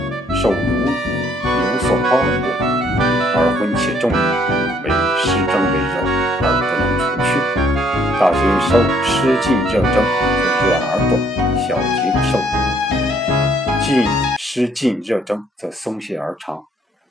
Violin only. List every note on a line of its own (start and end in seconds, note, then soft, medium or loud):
0.86 1.25 A#5 medium
1.24 1.42 B5 medium
1.43 1.61 C#6 medium
1.63 1.81 B5 medium
10.02 10.38 A#5 medium
10.39 10.58 B5 medium
10.61 10.82 D5 medium
10.80 11.41 D#5 medium
11.39 11.77 F#5 medium
11.78 11.99 G#5 medium
11.98 12.19 F#5 medium
12.17 12.93 G#5 medium
12.91 13.12 D#5 medium
13.10 13.70 E5 medium
13.69 14.07 G#5 medium
14.06 14.25 A#5 loud
14.24 14.37 G#5 medium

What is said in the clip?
手如有所包裹，而昏且重矣。为湿蒸为热而不能除却。大筋受湿浸热蒸，则软而短；小筋受浸湿浸热蒸，则松懈而长。